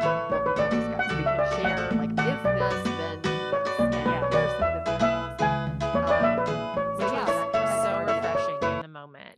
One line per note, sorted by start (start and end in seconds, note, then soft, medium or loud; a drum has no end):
0.00 0.18 A1 medium
0.00 0.29 E4 medium
0.00 0.29 A4 medium
0.00 0.30 C#5 medium
0.00 low conga medium
0.06 0.29 B4 medium
0.30 0.51 A1 medium
0.30 0.46 C#5 medium
0.46 0.58 B4 medium
0.56 0.98 A1 medium
0.56 0.65 F#4 medium
0.56 0.65 A4 medium
0.56 0.66 D5 medium
0.56 1.00 D5 loud
0.56 low conga medium
0.71 0.95 F#4 medium
0.71 0.95 A4 medium
0.71 0.96 D5 medium
0.71 high conga medium
0.99 1.26 F#5 loud
1.09 1.52 C#2 medium
1.09 1.34 F#4 medium
1.09 1.34 A4 medium
1.09 1.35 D5 medium
1.09 low conga medium
1.26 1.37 E5 medium
1.39 1.63 D5 medium
1.51 1.67 F#4 medium
1.51 1.67 A4 medium
1.51 1.67 D5 medium
1.63 1.84 A1 medium
1.63 2.17 F#5 loud
1.77 2.02 F#4 medium
1.77 2.02 A4 medium
1.77 2.02 D5 medium
1.91 2.33 A1 loud
1.91 high conga medium
2.17 2.44 F#4 medium
2.17 2.45 A4 medium
2.17 2.45 D5 medium
2.17 2.46 F#5 loud
2.17 low conga medium
2.44 2.65 B1 medium
2.44 2.58 D5 medium
2.60 3.10 B4 medium
2.70 3.13 F#2 medium
2.70 2.80 F#4 medium
2.70 2.80 B4 medium
2.70 2.80 D5 medium
2.85 3.09 F#4 medium
2.85 3.10 B4 medium
2.85 3.10 D5 medium
2.85 high conga medium
3.24 3.67 G#1 medium
3.24 3.49 F#4 medium
3.24 3.49 B4 medium
3.24 3.50 D5 loud
3.24 low conga medium
3.53 3.65 C#5 medium
3.65 3.81 F#4 medium
3.65 3.81 B4 medium
3.65 3.82 D5 medium
3.78 3.99 B1 medium
3.78 4.07 D5 medium
3.78 high conga medium
3.92 4.17 F#4 medium
3.92 4.17 B4 medium
3.92 4.17 D5 medium
4.06 4.47 B1 medium
4.06 4.20 B4 medium
4.06 high conga medium
4.22 4.34 C#5 medium
4.31 4.59 F#4 medium
4.31 4.59 B4 medium
4.31 4.60 D5 medium
4.31 4.58 D5 medium
4.31 low conga medium
4.59 4.80 E2 medium
4.59 5.01 E5 medium
4.86 5.28 B1 medium
4.86 4.95 E4 medium
4.86 4.95 G#4 medium
4.86 4.95 B4 medium
4.99 5.24 E4 medium
4.99 5.24 G#4 medium
4.99 5.25 B4 medium
4.99 5.38 E5 loud
4.99 high conga medium
5.38 5.82 C#2 medium
5.38 5.64 E4 medium
5.38 5.64 G#4 medium
5.38 5.64 B4 medium
5.38 5.54 G#5 medium
5.38 low conga medium
5.67 low conga medium
5.80 5.96 E4 medium
5.80 5.96 G#4 medium
5.80 5.97 B4 medium
5.93 6.14 E2 medium
5.93 6.01 C#5 medium
5.93 high conga medium
6.07 6.32 E4 medium
6.07 6.32 G#4 medium
6.07 6.32 B4 medium
6.07 6.22 D5 loud
6.20 6.62 A#1 medium
6.20 6.29 E5 loud
6.20 high conga medium
6.38 6.73 B4 medium
6.46 6.73 E4 medium
6.46 6.74 G#4 medium
6.46 6.74 B4 medium
6.46 low conga medium
6.74 7.06 A1 medium
6.74 7.03 C#5 medium
7.00 7.17 E4 medium
7.00 7.18 A4 medium
7.00 7.29 B4 medium
7.00 7.18 C#5 medium
7.15 7.46 A1 medium
7.26 7.44 E4 medium
7.26 7.44 A4 medium
7.26 7.40 C#5 loud
7.26 7.45 C#5 medium
7.53 8.38 F#1 medium
7.53 7.87 E4 medium
7.53 7.87 A4 medium
7.53 7.87 C#5 medium
7.53 7.62 E5 medium
7.63 7.70 E5 medium
7.71 7.77 E5 medium
7.78 7.82 E5 medium
7.83 7.90 E5 medium
7.91 8.00 E5 medium
8.08 8.17 E4 medium
8.08 8.17 A4 medium
8.08 8.17 C#5 medium
8.08 8.36 E5 medium
8.22 8.47 E4 medium
8.22 8.47 A4 medium
8.22 8.47 C#5 medium
8.35 8.47 C#5 medium
8.61 8.73 F#1 medium
8.61 8.82 E4 medium
8.61 8.82 A4 medium
8.61 8.82 B4 medium
8.61 8.82 C#5 medium